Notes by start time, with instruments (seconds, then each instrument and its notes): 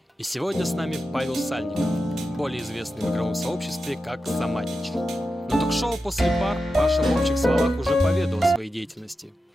0.52 upright piano F2 C3 D#3 A#3, open hi-hat
0.93 closed hi-hat
1.15 upright piano C4
1.20 open hi-hat
1.34 upright piano D4, closed hi-hat
1.56 upright piano D#4
1.75 upright piano F2 A#2 D3, open hi-hat
1.80 upright piano A3
2.17 closed hi-hat
2.59 open hi-hat
3.01 upright piano F2 F3 A#3 D#4, open hi-hat
3.42 closed hi-hat
3.69 open hi-hat
3.83 closed hi-hat
4.26 upright piano F2 F3 A#3 D#4, open hi-hat
4.67 open hi-hat
4.93 upright piano A#3 C4 F4
5.08 closed hi-hat
5.50 upright bass A#1, upright piano F3 A3 C4 D4 A4 A5, open hi-hat
5.92 closed hi-hat
6.18 upright piano F3 A3 C4 F4 F5, kick, ride
6.74 upright bass C#2, upright piano D#4 D#5, open hi-hat
7.02 upright piano F3 A#3 B3 D#4, snare
7.16 upright piano C#4 C#5, open hi-hat
7.42 upright piano F3 A#3 B3 D#4 B4
7.47 upright piano B3
7.58 upright piano B3 B4, closed hi-hat
7.84 upright bass F2, upright piano C#5, open hi-hat
7.89 upright piano C#4
8.00 upright bass F#2, open hi-hat
8.42 upright piano F4 F5, closed hi-hat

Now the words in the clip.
и сегодня с нами Павел Сальников, более известный в игровом сообществе как Саматич. На ток-шоу «После пар» Паша в общих словах уже поведал о своей деятельности.